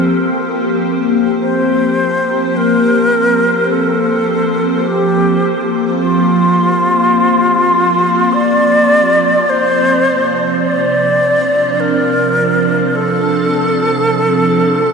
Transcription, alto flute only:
Already playing: A#4
1.42 C5
2.57 A#4
3.70 A4
4.87 G4
6.01 F4
8.33 D5
9.49 C5
10.65 D5
11.80 A#4
12.95 A4

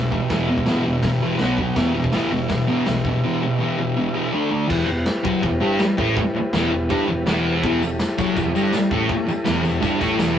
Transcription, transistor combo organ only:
Already playing: G4 B4 E5
1.37 F#4 B4 F#5 B5
1.63 G5
1.74 G4 B4 E5
4.30 D4 A4 D5
4.66 E4 G4 B4
7.60 E4 G4 A4

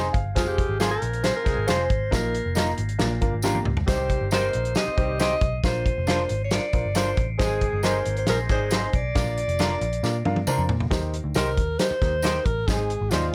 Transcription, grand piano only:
Already playing: C4 D#4 G#4 C5 G#5
0.13 F5
0.35 C4 F4 G#4 C5
0.79 C4 F4 G#4 C5
1.23 C4 F4 G#4 C5
1.44 C4 F4 G#4 A#4
1.67 C4 F4 G#4 C5
2.11 A#2 A#3 D#4 F4 A#4
2.55 A#3 D#4 F4 A#4
2.99 A#2 A#3 D4 F4 A#4
3.21 A#3 D4 F4 A#4
3.43 A#3 D4 F4 G4
3.87 C3 C4 D#4 G4 C5
4.32 C4 D#4 G4 C5
4.76 C4 D#4 G4 C5
4.97 C4 D#4 G4 C5
5.20 C4 D#4 G4 C5
5.64 A#2 D4 F4 A#4 C5
6.07 D4 F4 A#4 D5
6.51 D4 F4 A#4 C5
6.73 D4 F4 A#4 C5
6.95 D4 F4 A#4 D5
7.39 G#3 C4 D#4 G#4 C5
7.83 C4 D#4 G#4 A#4
8.28 C4 D#4 G#4 C5
8.49 C4 D#4 G#4 D5
8.72 C4 D#4 G#4 C5
9.15 A#2 D4 F4 A#4 D5
9.59 D4 F4 A#4 D5
10.03 D4 F4 A#4 D5
10.25 D4 F4 A#4 F5
10.47 D4 F4 A#4 C5
10.90 D#3 D#4 G4 A#4 C5
11.35 D#4 G4 A#4 C5
11.80 D#4 G4 A#4 C5
12.01 D#4 G4 A#4 D#5
12.24 D#4 G4 A#4 D#5
12.68 G#2 C4 D#4 G#4 C5
13.11 C4 D#4 G#4 D5

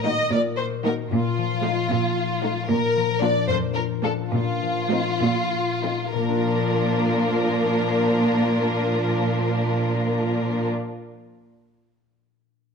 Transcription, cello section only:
Already playing: A#2
0.33 A#2
1.12 A#2
1.90 A#2
2.69 A#2
3.50 F2
4.33 A#2
5.21 A#2
6.15 A#2

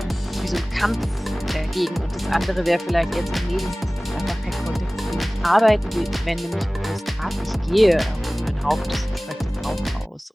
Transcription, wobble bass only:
0.10 G1
0.33 G1
0.47 G1
0.71 A#1
1.03 G1
1.40 G1
1.96 G1
2.19 G1
2.34 G1
3.03 G1
3.26 G1
3.59 F1
3.82 G1
4.06 G1
4.20 G1
4.43 A#1
4.75 G1
5.13 G1
5.68 G1
5.91 G1
6.06 G1
6.52 G2
7.22 G1
7.45 G1
7.54 G1
7.77 G1
7.92 G1
8.15 A#1
8.47 G1
8.85 G1
9.40 G1
9.64 G1
9.78 G1

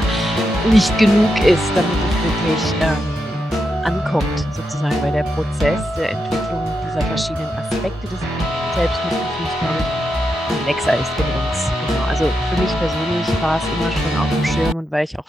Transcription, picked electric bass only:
0.03 A1
0.18 A1
0.36 A2
0.54 A1
0.72 A1
0.89 A1
1.08 A1
1.25 A1
1.42 G1
1.77 E1
1.94 B1
2.12 A1
2.29 A1
2.45 E2
2.63 G2
2.81 D2
3.16 A2
3.33 D3
3.50 D2
3.86 D2
4.03 D2
4.21 D2
4.56 A2
4.73 D3
4.91 D2
5.25 D2
5.43 D2
5.60 A1
5.95 E2
6.12 A2
6.30 A1
6.65 A1
6.83 A1
7.01 A1
7.35 E2
7.52 A2
7.70 A1
8.05 A1
8.23 E1
8.40 E1
8.74 B1
8.93 E2
9.09 E1
9.44 E1
9.62 E1
9.80 E1
10.14 B1
10.30 E2
10.47 E1
10.84 E1
11.00 E1
11.18 B1
11.53 F#2
11.70 B2
11.87 B1
12.22 B1
12.40 B1
12.57 A1
12.92 E2
13.10 A2
13.27 A1
13.62 A1
13.78 A1
13.96 D2
14.14 D2
14.31 D2
14.48 D2
14.65 D2

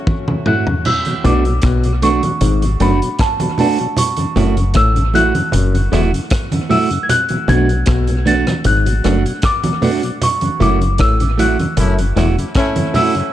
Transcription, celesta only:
Already playing: A5
0.47 F#6
0.86 E6
1.26 D6
2.03 C#6
2.82 B5
3.21 A5
3.60 A5
3.98 C#6
4.77 E6
5.15 F#6
6.71 E6
7.03 G#6
7.10 F#6
7.49 G#6
8.27 A6
8.67 F#6
9.45 D6
10.23 C#6
10.62 D6
11.00 E6
11.40 F#6
12.95 E6

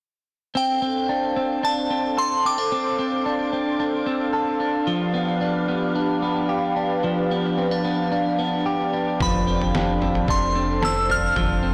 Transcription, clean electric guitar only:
0.55 C4
0.82 C4
1.09 D4
1.36 C4
1.63 D4
1.90 C4
2.17 A4
2.45 C4
2.58 D4
2.72 C4
2.99 C4
3.26 D4
3.53 C4
3.80 D4
4.06 C4
4.33 A4
4.60 D4
4.87 F3
5.14 B3
5.41 D4
5.68 B3
5.95 D4
6.22 B3
6.49 G4
6.76 D4
7.04 F3
7.31 B3
7.58 C4
7.71 D4
7.85 B3
8.12 D4
8.39 B3
8.66 G4
8.94 D4
9.21 F3
9.47 C4
9.75 D4
10.02 C4
10.29 D4
10.55 C4
10.82 A4
11.09 D4
11.36 F3
11.63 C4

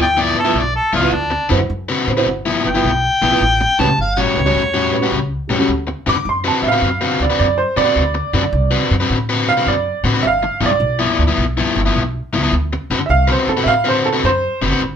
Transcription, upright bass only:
Already playing: D2
0.54 B1
0.93 C#2
1.12 D2
1.51 F#2
1.70 F#2
2.07 A2
2.27 G1
2.65 G1
2.84 B1
3.22 B1
3.41 A1
3.79 C#2
3.98 G1
4.36 C#2
4.54 E2
5.11 C#2
5.49 E2
5.68 D2
6.07 F#2
6.25 F#2
6.62 A2
6.82 F#2
7.20 D2
7.40 F#2
7.76 F#2
7.96 D2
8.33 F#2
8.53 C2
8.91 F#2
9.10 A2
9.67 F#2
10.03 A2
10.23 G1
10.60 B1
10.80 B1
11.19 D2
11.38 B1
11.76 G1
11.95 B1
12.33 C#2
12.52 D2
12.90 F#2
13.09 C2
13.47 F#2
13.66 A2
14.24 F#2
14.61 F#1
14.81 G1

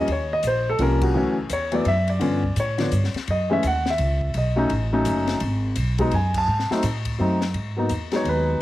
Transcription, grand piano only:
0.12 C#5
0.33 D#5
0.47 C5
0.70 A4
0.80 F3 G3 A#3 C#4 A#4
1.03 F#4
1.14 E3 F#3 A3 C#4
1.53 C#5
1.72 E3 F#3 A3 B3 D5
1.88 E5
2.09 D5
2.20 D3 F3 B3 C#4
2.60 C#5
2.78 D3 F3 B3 D4
3.31 D#5
3.50 E3 G#3 A3 C#4 E5
3.67 F#5
3.90 E5
4.38 D#5
4.56 F#3 A3 C#4 D#4
4.93 F#3 A3 C#4 D#4
5.99 F#3 G#3 B3 D#4
6.14 G#5
6.38 A5
6.71 F#3 A3 C4 D#4
7.18 F#3 A3 C4 D#4
7.77 F#3 A#3 B3 D#4
8.12 F#3 G#3 B3 D#4
8.16 C#5
8.29 B4

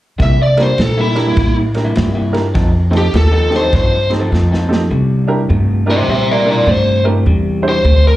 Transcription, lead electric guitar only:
0.22 E5
0.43 D5
0.63 C5
0.82 A4
1.01 E4
2.97 G4
3.17 A4
3.56 C5
3.76 C5
5.90 C5 E5
6.11 C5 E5
6.31 A#4 D5
6.51 A#4 D5
6.71 C5
7.69 C5
8.07 A#4

